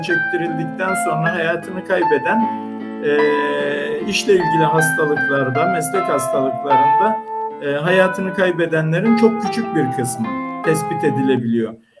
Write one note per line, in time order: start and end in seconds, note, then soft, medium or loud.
0.00 2.39 E3 soft
0.06 1.23 A2 medium
0.06 0.88 G5 medium
0.45 1.19 A3 soft
0.45 1.19 C4 soft
0.88 1.25 F5 medium
1.22 2.35 G#2 medium
1.22 2.01 G#5 medium
1.62 2.36 B3 soft
1.62 2.36 E4 medium
2.02 2.76 A5 medium
2.39 3.57 A2 medium
2.39 3.57 A3 soft
2.39 2.78 C#4 medium
2.39 2.80 E4 medium
2.39 2.81 A4 medium
2.80 3.53 C#4 soft
2.80 3.54 E4 soft
2.80 3.59 A4 medium
3.19 3.93 B5 medium
3.57 4.75 D2 medium
3.57 4.75 D3 soft
3.57 3.97 G3 soft
3.57 3.99 A3 soft
3.57 3.98 F4 medium
3.98 5.15 G3 soft
3.98 5.14 A3 soft
3.98 4.72 F4 soft
4.40 4.75 A5 medium
4.76 7.06 C3 medium
4.76 5.15 G5 medium
5.15 6.31 A3 soft
5.15 7.06 C4 soft
5.15 5.55 G5 medium
5.55 5.95 F5 medium
5.94 6.70 F4 medium
5.94 6.78 E5 medium
6.33 7.06 A3 soft
6.70 7.45 A4 medium
7.10 8.28 D2 medium
7.50 8.66 D3 soft
7.88 8.24 D4 soft
7.88 8.63 B4 medium
8.28 9.41 E2 medium
8.67 9.84 E3 soft
9.05 9.41 B3 soft
9.05 9.44 G#4 medium
9.45 10.64 A2 medium
9.45 10.24 G4 medium
9.84 10.58 E3 soft
10.24 10.59 C4 soft
10.24 10.61 F4 medium
10.64 11.37 G#2 medium
10.64 11.37 G#4 medium
11.03 11.37 G#3 soft